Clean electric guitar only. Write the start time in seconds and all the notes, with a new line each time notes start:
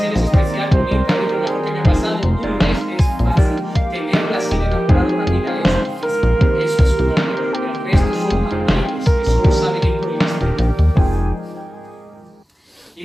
0.34 D#4 G4 A#4 C5
1.29 D#4 G4 A#4 C5
1.85 D#4 F4 G#4 C5
2.43 D#4 F4 G#4 D5
2.99 G#5, muted clean electric guitar stroke
3.37 D#4 G4 A#4 D5 G5
3.75 F5, muted clean electric guitar stroke
4.13 D#5, muted clean electric guitar stroke
4.33 D#4 G4 A#4 D5
4.51 D#5
4.89 D#4 F4 G#4 C5
5.47 D#4 F4 G#4 C5
6.03 muted clean electric guitar stroke
6.41 D#4 G4 A#4 C5
6.79 muted clean electric guitar stroke
7.37 D#4 G4 A#4 C5
7.93 D#4 F4 G#4 C5
8.51 D#4 F4 G#4 C5
9.07 muted clean electric guitar stroke
9.45 D4 D#4 G4 A#4
9.83 muted clean electric guitar stroke
10.40 D4 D#4 G4 A#4
10.97 D#4 F4 G#4